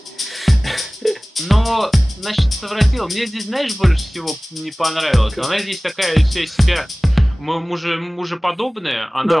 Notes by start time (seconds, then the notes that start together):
0.06 cabasa
0.19 cabasa
0.35 cabasa
0.48 kick, cabasa
0.64 cabasa
0.78 cabasa
0.93 cabasa
1.07 cabasa
1.23 cabasa
1.36 cabasa
1.51 kick, cabasa
1.65 cabasa
1.80 cabasa
1.93 kick, cabasa
2.09 cabasa
2.23 cabasa
2.38 kick, cabasa
2.51 cabasa
2.67 cabasa
2.81 kick, cabasa
2.96 cabasa
3.10 cabasa
3.26 cabasa
3.40 cabasa
3.56 cabasa
3.69 cabasa
3.84 kick, cabasa
3.99 cabasa
4.14 cabasa
4.27 cabasa
4.43 cabasa
4.56 cabasa
4.72 cabasa
4.84 cabasa
5.00 cabasa
5.14 kick, cabasa
5.30 cabasa
5.43 cabasa
5.58 cabasa
5.72 cabasa
5.88 cabasa
6.02 cabasa
6.17 kick, cabasa
6.31 cabasa
6.47 cabasa
6.59 kick, cabasa
6.76 cabasa
6.89 cabasa
7.04 kick, cabasa
7.18 kick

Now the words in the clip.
Но, значит, совратила. Мне здесь, знаешь, больше всего не понравилось. Она здесь такая вся себя муже, мужеподобная, она, да.